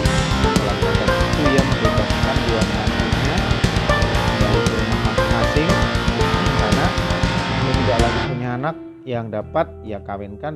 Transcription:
<<
  \new Staff \with { instrumentName = "Steel pan" } { \time 4/4 \key bes \major \tempo 4 = 117 c''8. a'8. bes'8 c''8. d''8. ees''8~ | ees''2.~ ees''8 d''8~ | d''8. bes'4~ bes'16 c''8 d''8 d''4 | a'2. r8 f'8 |
r1 | }
  \new Staff \with { instrumentName = "Distorted electric guitar" } { \clef bass \time 4/4 \key bes \major <c g c'>2 <bes, f bes>2 | <ees, bes, ees>1 | <bes, f bes>1 | <f, c f>2.~ <f, c f>8 <d, a, d>8 |
r1 | }
  \new Staff \with { instrumentName = "Distorted electric guitar" } { \clef bass \time 4/4 \key bes \major <c g c'>2 <bes, f bes>2 | <ees, bes, ees>2 <ees, bes, ees>2 | <bes, f bes>2 <bes, f bes>2 | <f, c f>2 <f, c f>4. <d, a, d>8 |
r1 | }
  \new Staff \with { instrumentName = "Picked electric bass" } { \clef bass \time 4/4 \key bes \major c,8 c,8 c,8 a,,8 bes,,4 bes,,8 d,,8 | ees,,8 ees,,8 ees,,8 ees,,8 ees,,8 ees,,8 a,,4 | bes,,8 bes,,8 bes,,8 bes,,8 bes,,4 bes,,8 bes,,8 | a,,8 a,,8 a,,8 a,,8 a,,8 a,,8 g,,8 d,,8 |
r1 | }
  \new DrumStaff \with { instrumentName = "Drums" } \drummode { \time 4/4 <cymc bd>16 bd16 <hho bd>16 bd16 <hho bd sn>16 bd16 <hho bd>16 bd16 <hho bd>16 bd16 <hho bd>16 bd16 <hho bd sn>16 bd16 <hho bd>16 bd16 | <hho bd>16 bd16 <hho bd>16 bd16 <hho bd sn>16 bd16 <hho bd>16 bd16 <hho bd>16 bd16 <hho bd>16 bd16 <hho bd sn>16 bd16 <hho bd>16 bd16 | <hho bd>16 bd16 <hho bd>16 bd16 <hho bd sn>16 bd16 <hho bd>16 bd16 <hho bd>16 bd16 <hho bd>16 bd16 <hho bd sn>16 bd16 <hho bd>16 bd16 | <hho bd>16 bd16 <hho bd>16 bd16 <hho bd sn>16 bd16 <hho bd>16 bd16 <bd sn>16 sn8 tommh16 <bd toml>8 <cymc bd>8 |
r4 r4 r4 r4 | }
>>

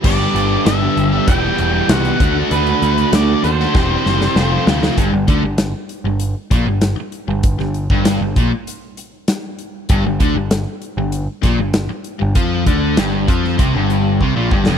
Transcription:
<<
  \new Staff \with { instrumentName = "Lead electric guitar" } { \time 4/4 \key g \major \tempo 4 = 97 d''4 e''4 g''4 fis''8. r16 | b'4 d''8 c''2 r8 | \key c \major r1 | r1 |
r1 | r1 | }
  \new Staff \with { instrumentName = "Overdriven electric guitar" } { \time 4/4 \key g \major <g, d g b d' g'>16 <g b d' g'>16 <g b d' g'>8 <g, d g b d' g'>16 <g b d' g'>8 <g b d' g'>16 <e, b, e g b g'>16 <e g b g'>8. <e, b, e g b g'>16 <e g b g'>16 <d a d' fis'>16 <a d' fis'>16 | <d a d' fis'>16 <a d' fis'>16 <d a d' fis'>8 <d a d' fis'>16 <a d' fis'>8 <a d' fis'>16 <e g c' g'>16 <g c' g'>8. <f, c f a c' f'>16 <f a c' f'>16 <f a c' f'>16 <f a c' f'>16 | \key c \major g,16 g,16 d16 g,8 r8 g,8 r16 bes,16 g,8 r8 g,16~ | g,16 g,8 g,8 g,16 bes,16 r2 r16 |
g,16 g,16 d16 g,8 r8 g,8 r16 bes,16 g,8 r8 g,16 | f8 d8 g,8 f8 c16 g,8. c16 bes,16 g,16 f,16 | }
  \new Staff \with { instrumentName = "Overdriven electric guitar" } { \clef bass \time 4/4 \key g \major <g, d g b d' g'>2 <e, b, e g b g'>4. <d a d' fis'>8~ | <d a d' fis'>4. <d a d' fis'>8 <e g c' g'>4 <f, c f a c' f'>4 | \key c \major g,16 g,16 d16 g,8 r8 g,8 r16 bes,16 g,8 r8 g,16~ | g,16 g,8 g,8 g,16 bes,16 r2 r16 |
g,16 g,16 d16 g,8 r8 g,8 r16 bes,16 g,8 r8 g,16 | f8 d8 g,8 f8 c16 g,8. c16 bes,16 g,16 f,16 | }
  \new Staff \with { instrumentName = "Picked electric bass" } { \clef bass \time 4/4 \key g \major g,,8 g,,8 g,,8 g,,8 e,,8 e,,8 c,8 d,8 | d,8 d,8 d,8 ees,8 e,,8 fis,,8 f,,8 d,8 | \key c \major g,,16 g,,16 d,16 g,,8 r8 g,,8 r16 bes,,16 g,,8 r8 g,,16~ | g,,16 g,,8 g,,8 g,,16 bes,,16 r2 r16 |
g,,16 g,,16 d,16 g,,8 r8 g,,8 r16 bes,,16 g,,8 r8 g,,16 | f,8 d,8 g,,8 f,8 c,16 g,,8. c,16 bes,,16 g,,16 f,,16 | }
  \new DrumStaff \with { instrumentName = "Drums" } \drummode { \time 4/4 <cymc bd>8 hh8 <hh sn>8 hh8 <hh bd>8 hh8 <hh sn>16 hh16 <hh bd>8 | hh16 hh16 hh16 hh16 <hh sn>8 hh16 sn16 <bd sn>8 sn16 sn16 sn8 sn16 sn16 | <hh bd>8 <hh bd>8 <hh sn>8 hh8 hh8 <hh bd>8 <hh sn>8 hh8 | <hh bd>16 sn16 hh16 bd16 <hh sn>8 <hh bd>8 hh8 hh8 <hh sn>8 hh8 |
<hh bd>8 <hh bd>8 <hh sn>8 hh8 hh8 <hh bd sn>8 <hh sn>8 hh8 | <hh bd>8 <hh bd>8 <hh sn>8 <hh bd>16 sn16 <hh bd>8 hh8 bd8 bd16 sn16 | }
>>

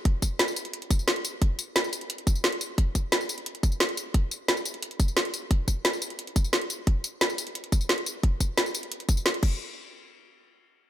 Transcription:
\new DrumStaff \with { instrumentName = "Drums" } \drummode { \time 4/4 \tempo 4 = 176 <hh bd>8 <hh bd tamb>8 <hh sn>16 tamb16 <hh tamb>16 hh16 hh16 hh16 <hh bd tamb>16 tamb16 <hh sn>16 hh16 <hh tamb>8 | <hh bd>8 <hh tamb>8 <hh sn>16 tamb16 <hh tamb>16 hh16 hh16 hh16 <hh bd tamb>16 tamb16 <hh sn>16 hh16 <hh tamb>8 | <hh bd>8 <hh bd tamb>8 <hh sn>16 tamb16 <hh tamb>16 hh16 hh16 hh16 <hh bd tamb>16 tamb16 <hh sn>16 hh16 <hh tamb>8 | <hh bd>8 <hh tamb>8 <hh sn>16 tamb16 <hh tamb>16 hh16 hh16 hh16 <hh bd tamb>16 tamb16 <hh sn>16 hh16 <hh tamb>8 |
<hh bd>8 <hh bd tamb>8 <hh sn>16 tamb16 <hh tamb>16 hh16 hh16 hh16 <hh bd tamb>16 tamb16 <hh sn>16 hh16 <hh tamb>8 | <hh bd>8 <hh tamb>8 <hh sn>16 tamb16 <hh tamb>16 hh16 hh16 hh16 <hh bd tamb>16 tamb16 <hh sn>16 hh16 <hh tamb>8 | <hh bd>8 <hh bd tamb>8 <hh sn>16 tamb16 <hh tamb>16 hh16 hh16 hh16 <hh bd tamb>16 tamb16 <hh sn>16 hh16 <cymc bd>8 | r4 r4 r4 r4 | }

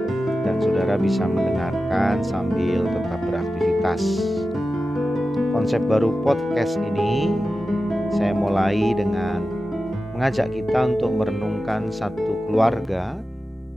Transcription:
\new Staff \with { instrumentName = "Nylon-string guitar" } { \time 4/4 \key a \minor \tempo 4 = 79 << { r8. a'8 r4. bes'8 r8. | r8. a'8 r4. b'8 r8. | r8. gis'8 r2 r8. | r4 a'8. r2 r16 | } \\ { c16 e'16 a8 a16 g16 a16 e'16 c16 e'16 bes8 bes16 a16 bes16 e'16 | f16 f'16 a8 a16 g16 a16 f'16 d16 f'16 b8 b16 a16 b16 f'16 | e16 e'16 gis8 gis16 f16 gis16 e'16 gis16 e'16 gis16 gis'16 gis16 f16 gis16 e'16 | a,8 a4 c'8 e8 a8 a'8 c'8 | } >> }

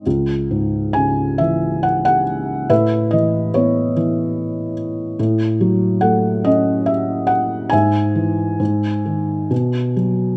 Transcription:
<<
  \new Staff \with { instrumentName = "Felt piano" } { \time 3/4 \key cis \minor \tempo 4 = 70 << { r4 gis''8 e''8 fis''16 fis''8. | e''8 dis''8 cis''4. r8 | r4 fis''8 dis''8 e''8 fis''8 | gis''2~ gis''8 r8 | } \\ { r2. | b'4 e'4. r8 | r2. | e''2~ e''8 r8 | } >> }
  \new Staff \with { instrumentName = "Felt piano" } { \clef bass \time 3/4 \key cis \minor cis,8 gis,8 cis8 e4. | a,8 e8 b8 e4. | a,8 fis8 a8 cis'4. | gis,8 e8 gis,8 dis8 b,8 fis8 | }
>>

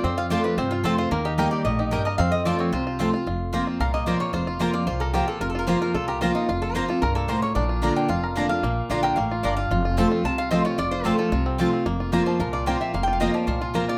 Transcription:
<<
  \new Staff \with { instrumentName = "Resonator guitar played with a steel bar" } { \time 4/4 \key f \mixolydian \tempo 4 = 223 c''8 f''8 d''8 b'8 c''8 f'8 a'8 c''8 | bes'8 g'8 r8 d''8 ees''8 g'8 bes'8 ees''8 | f''8 ees''8 d''8 des''8 c''4 r4 | r2 f''8 ees''8 d''8 des''8 |
c''8 f'8 bes'8 d''8 c''8 a'8 g'8 a'8 | \tuplet 3/2 { bes'8 a'8 bes'8 } c''8 bes'8 a'8 g'8 f'8 ees'8 | f'8 a'8 c''8 a'8 bes'8 a'8 c''8 des''8 | d''8 r4 g''8 f''4 d''8 f''8~ |
f''4 r8 g''8 f''4 d''8 f''8~ | f''4 r4 a''8 f''8 ees''8 des''8 | d''8 c''8 a'8 a'2~ a'16 r16 | r4. c''8 bes'8 d''8 g''8 e''8 |
\tuplet 3/2 { f''8 g''8 f''8 } ees''8 d''8 c''8 f'8 bes'8 d''8 | }
  \new Staff \with { instrumentName = "Mandolin" } { \time 4/4 \key f \mixolydian r4 <c' f' c'' a''>8 r4. <c' f' c'' a''>8 r8 | r4 <bes g' ees'' g''>8 r4. <bes g' ees'' g''>8 r8 | r4 <c' f' c'' a''>8 r4. <c' f' c'' a''>8 r8 | r4 <bes f' c'' bes''>8 r4. <bes f' c'' bes''>8 r8 |
r4 <bes f' c'' bes''>8 r4. <bes f' c'' bes''>8 r8 | r4 <bes f' c'' bes''>8 r4. <bes f' c'' bes''>8 r8 | r4 <bes f' c'' bes''>8 r4. <bes f' c'' bes''>8 r8 | r4 <bes f' d'' bes''>8 r4. <bes f' d'' bes''>8 r8 |
r4 <bes f' d'' bes''>8 r4. <bes f' d'' bes''>8 r8 | r4 <c' f' c'' a''>8 r4. <c' f' c'' a''>8 r8 | r4 <c' f' c'' a''>8 r4. <c' f' c'' a''>8 r8 | r4 <bes f' c'' bes''>8 r4. <bes f' c'' bes''>8 r8 |
r4 <bes f' c'' bes''>8 r4. <bes f' c'' bes''>8 r8 | }
  \new Staff \with { instrumentName = "Five-string banjo" } { \time 4/4 \key f \mixolydian <c' f'>8 f'8 f'8 f'8 c'8 f'8 c'8 f'8 | bes8 ees'8 bes'8 g'8 bes8 ees'8 bes8 bes'8 | c'4 f'8 c'8 f'8 f'8 f'8 f'8 | f'4 bes8 f'8 bes'8 bes8 f'8 bes8 |
f'8 f'8 bes8 f'8 f'8 bes'8 f'8 f'8 | f'8 f'8 bes8 f'8 f'8 bes'8 f'8 f'8 | f'8 f'8 bes8 f'8 bes'8 bes8 f'8 bes8 | d'8 f'8 bes8 d'8 f'8 bes'8 d'8 f'8 |
bes4 f'8 bes'8 bes8 f'8 d'8 f'8 | f'8 f'8 c'8 f'8 f'8 f'8 f'8 f'8 | f'8 f'8 c'8 f'8 f'8 c'8 f'8 c'8 | bes8 f'8 bes8 f8 f'8 f'8 bes8 f'8 |
bes8 f'8 bes8 f8 f'8 f'8 bes8 f'8 | }
  \new Staff \with { instrumentName = "Steel-string acoustic guitar" } { \time 4/4 \key f \mixolydian << { r4 <f a c' f'>4 r4 <f a c' f'>4 | r4 <g bes ees' g'>4 r2 | r4 <f a c' f'>4 r4 <f a c' f'>8 <c' f'>8 | r4 <f bes c' f'>4 r4 <f bes c' f'>4 |
r4 <f bes c' f'>4 r4 <f bes c' f'>4 | r4 <f bes c' f'>4 r4 <f bes c' f'>4 | r4 <f bes c' f'>8 <c' f'>8 r2 | r4 <d bes d' f'>4 r4 <d bes d' f'>8 <d' f'>8 |
r4 <d bes d' f'>4 r2 | r4 <f a c' f'>4 r4 <f a c' f'>4 | r4 <f a c' f'>4 r4 <f a c' f'>4 | r4 <f bes c' f'>4 r4 <f bes c' f'>4 |
r4 <f bes c' f'>4 r4 <f bes c' f'>4 | } \\ { f,2 c2 | ees2 a,4 g,4 | f,2 c2 | f,2 bes,2 |
f,2 bes,2 | f,2 bes,2 | f,2 g,4 a,4 | bes,2 f,2 |
bes,2 a,4 g,4 | f,2 c2 | f,2 c2 | f,2 bes,2 |
f,2 bes,2 | } >> }
  \new Staff \with { instrumentName = "Upright bass" } { \clef bass \time 4/4 \key f \mixolydian f,2 g,4 f,4 | ees,2 bes,,2 | f,2 c,2 | f,,2 c,2 |
f,,2 c,2 | f,,2 c,2 | f,,2 c,2 | bes,,2 f,,2 |
bes,,4 bes,,4 a,,4 g,,4 | f,,2 c,2 | f,,2 c,2 | f,,2 c,2 |
f,,2 c,2 | }
>>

